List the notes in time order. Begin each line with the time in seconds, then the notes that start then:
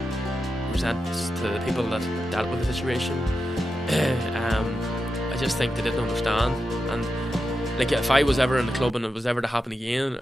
Already playing: C2 C3 E3 G3 D4 E4 G4 C5
0.11 G3 D4 E4 G4, closed hi-hat
0.25 D4 E4 G4
0.43 E4, closed hi-hat
0.73 F2 F3 C4 F4 A4 C5, kick, closed hi-hat
0.89 C4 F4 A4
1.04 F3 C4 F4 A4, closed hi-hat
1.21 C4 F4 A4
1.37 A3, closed hi-hat
1.68 F2 F3 C4 F4 A4, snare, closed hi-hat
1.83 C4 F4 A4
1.99 F3 A3 C4 F4 A4, closed hi-hat
2.16 C4 F4 A4
2.32 F4, closed hi-hat
2.62 F2 F3 C4 F4 A4, kick, closed hi-hat
2.79 C4 F4 A4
2.94 F3 C4 F4 A4, closed hi-hat
3.10 C4 F4 A4
3.26 A3, kick, closed hi-hat
3.56 F2 F3 C4 F4 A4, snare, closed hi-hat
3.72 C4 F4 A4
3.87 F3 A3 C4 F4 A4, closed hi-hat
4.03 C4 F4 A4
4.20 F4, closed hi-hat
4.50 A#1 A#2 D3 F3 A#3 D4 F4 A#4 D5, kick, closed hi-hat
4.65 F3 A#3 D4 A#4
4.81 D3 F3 A#3 D4 A#4, closed hi-hat
4.97 F3 A#3 D4 A#4
5.14 A#3, closed hi-hat
5.44 A#1 A#2 D3 F3 A#3 D4 A#4, snare, closed hi-hat
5.60 F3 A#3 D4 A#4
5.76 F3 A#3 D4 A#4, closed hi-hat
5.92 F3 A#3 D4 A#4
6.08 F4, closed hi-hat
6.38 A#1 A#2 D3 F3 A#3 D4 A#4, kick, closed hi-hat
6.54 F3 A#3 D4 A#4
6.70 D3 F3 A#3 D4 A#4, closed hi-hat
6.86 F3 A#3 D4 A#4
7.02 A#3, closed hi-hat
7.32 A#1 A#2 D3 F3 A#3 D4 A#4, snare, closed hi-hat
7.48 F3 A#3 D4 A#4
7.64 F3 A#3 D4 A#4, closed hi-hat
7.79 F3 A#3 D4 A#4
7.96 F4, closed hi-hat
8.27 C2 C3 G3 D4 E4 G4 C5, kick, closed hi-hat
8.42 D4 E4 G4
8.57 E3 G3 D4 E4 G4, closed hi-hat
8.73 D4 E4 G4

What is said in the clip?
resents to the people that dealt with the situation. um, I just think they didn't understand, and like if I was ever in the club and it was ever to happen again,